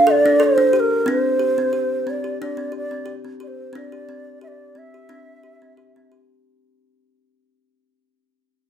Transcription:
Already playing: F5
0.07 A4 D5
0.26 D4
0.40 A4 C5
0.58 D4
0.73 G4 C5
0.80 A#4
1.06 C4 D4 C5
1.39 G4
1.58 C4
1.73 G4
2.07 C4 D5
2.24 G4
2.42 D4 D5
2.57 C4
2.72 G4
2.77 D5
2.91 C4
3.06 G4
3.25 C4
3.40 G4 D5
3.48 C5
3.73 C4 D4 D5
3.92 G4
4.09 C4
4.41 G4 E5
4.48 D5
4.75 C4 E5
4.94 G4
5.09 C4 D4
5.43 G4
5.62 C4
5.77 G4
5.96 C4
6.12 G4

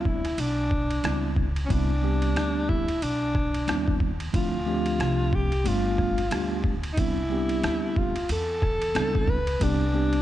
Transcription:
Already playing: D2 G3 B3 C4 D4 E4
0.01 F4
0.05 E4, kick
0.25 cross-stick, ride
0.38 B1 D4, ride
0.71 kick
0.90 ride
1.03 C#2 G3 B3 C4 D4 E4, cross-stick, hi-hat pedal, ride
1.36 kick
1.56 ride
1.66 G3 B3 C4 C#4
1.70 C2 D4 E4, kick, ride
2.02 G3 B3 C4 D4 G4
2.22 ride
2.36 D2, cross-stick, hi-hat pedal, ride
2.69 E4, kick
2.88 ride
3.02 B1 D4, ride
3.35 kick, cross-stick
3.54 ride
3.67 D#2 G3 B3 C4 D4 E4, cross-stick, hi-hat pedal, ride
3.88 kick
4.00 kick
4.20 ride
4.33 D2 F3 A3 C4 D4 E4 F4, kick, ride
4.66 F3 A3 C4 D4 G4
4.86 ride
4.99 C2, cross-stick, hi-hat pedal, ride
5.33 G4, kick
5.52 ride
5.64 G1 G3 A3 B3 D4 F4, ride
5.98 kick, cross-stick
6.18 ride
6.31 D2 G3 A3 B3 D4 G4, cross-stick, hi-hat pedal, ride
6.64 kick
6.83 ride
6.93 G3 D#4
6.97 C2 B3 C4 D4 E4, kick, ride
7.29 G3 B3 C4 D4 G4
7.49 ride
7.63 D2, cross-stick, hi-hat pedal, ride
7.96 F4, kick
8.16 ride
8.29 E2 A4, ride
8.62 kick, cross-stick
8.82 ride
8.94 C#2 G3 B3 C4 D4 E4, cross-stick, hi-hat pedal, ride
9.15 kick
9.28 B4, kick
9.47 ride
9.60 C2 G3 B3 C4 D4 G4, kick, ride
9.93 G3 B3 C4 D4 G4
10.13 ride

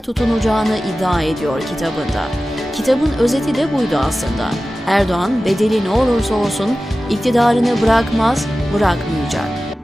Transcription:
0.16 D3 A3 D4 F#4 A4, kick, closed hi-hat
0.41 kick, closed hi-hat
0.53 D4 F#4 A4
0.65 D3 A3 D4 F#4 A4, cross-stick, closed hi-hat
0.89 A3 D4 F#4 A4, closed hi-hat
1.13 kick, closed hi-hat
1.25 D4 F#4 A4
1.36 A3 D4, closed hi-hat
1.41 F#4 A4
1.50 D4 F#4 A4
1.60 D3 A3 D4 F#4 A4, cross-stick, closed hi-hat
1.74 D4 F#4 A4
1.85 D3 A3 D4 F#4, closed hi-hat
1.98 D4 F#4 A4
2.09 D3 A3 D4 F#4 A4, kick, closed hi-hat
2.33 kick, closed hi-hat
2.46 D4 F#4 A4
2.57 D3 A3 D4 F#4 A4, cross-stick, closed hi-hat
2.69 D4 F#4 A4
2.80 A3 D4 F#4 A4, closed hi-hat
3.06 kick, closed hi-hat
3.16 D4 F#4 A4
3.27 A3 D4 F#4 A4, closed hi-hat
3.41 D4 F#4 A4
3.54 D3 A3 D4 F#4 A4, cross-stick, closed hi-hat
3.65 D4 F#4 A4
3.78 D3 A3 D4 F#4, closed hi-hat
3.90 D4 F#4 A4
4.02 A2 E3 A3 C#4 E4 A4, kick, closed hi-hat
4.27 kick, closed hi-hat
4.38 A3 C#4 E4 A4
4.51 A2 E3 A3 C#4 E4 A4, snare, closed hi-hat
4.75 A3 C#4 E4 A4, closed hi-hat
4.99 kick, closed hi-hat
5.11 A3 C#4 E4 A4
5.24 A3 C#4 E4 A4, closed hi-hat
5.36 A3 C#4 E4 A4
5.47 A2 E3 A3 C#4 E4 A4, snare, closed hi-hat
5.59 A3 C#4 E4 A4
5.72 A2 E3 A3 C#4 A4, closed hi-hat
5.83 A3 C#4 E4 A4
5.95 G2 D3 G3 B3 D4 G4 B4, kick, closed hi-hat
6.19 kick, closed hi-hat
6.31 D4 G4 B4
6.42 G3 D4 G4 B4, snare, closed hi-hat
6.65 G3 D4 G4 B4, closed hi-hat
6.91 kick, closed hi-hat
7.03 D4 G4 B4
7.13 G3 D4 G4 B4, closed hi-hat
7.26 D4 G4 B4
7.37 G3 D4 G4 B4, snare
7.49 D4 G4 B4
7.63 G2 D3 G3 B3 D4 G4, snare
7.74 D4 G4 B4, snare
7.87 D2 D3 A3 D4 F#4 A4, kick, crash
8.11 D2 A3 D4 F#4 A4, open hi-hat
8.35 D2 D3 A3 D4 F#4 A4, snare, open hi-hat
8.59 A3 D4 F#4 A4, kick, open hi-hat
8.71 D4 F#4 A4
8.84 B2 F#4, kick, open hi-hat
8.96 D4 F#4 A4
9.07 D2 A3 D4 F#4 A4, open hi-hat
9.32 G2 D3 A3 D4 F#4 A4, snare, open hi-hat
9.56 A3, open hi-hat
9.68 F#4 A4

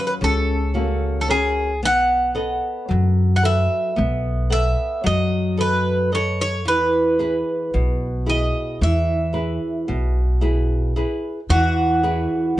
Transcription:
Already playing: F#3 A#3 C#4 F#4
0.07 B4
0.21 C#2 C#3 A4
0.74 A#3 C#4 F#4
1.21 A4
1.28 C#4 F#4 G#4 A#4
1.83 B1 B3 F#5
2.35 A4 B4 D#5
2.89 F#2 F#3
3.36 F#5
3.43 A4 B4 E5 F#5
3.96 B1 B3
4.50 A4 B4 E5 F#5
5.04 F#2 F#3 D#5
5.57 A4 B4 D#5
6.12 A4 B4 C#5 D#5
6.41 C#5
6.65 E2 E3 B4
7.19 E4 G#4 B4
7.74 B1 B2
8.26 E4 G#4 B4 D#5
8.81 E2 E3 E5
9.33 E4 G#4 B4
9.88 B1 B2
10.41 E4 G#4 B4
10.96 E4 G#4 B4
11.49 E2 E3 F#4
12.03 E4 G#4 B4

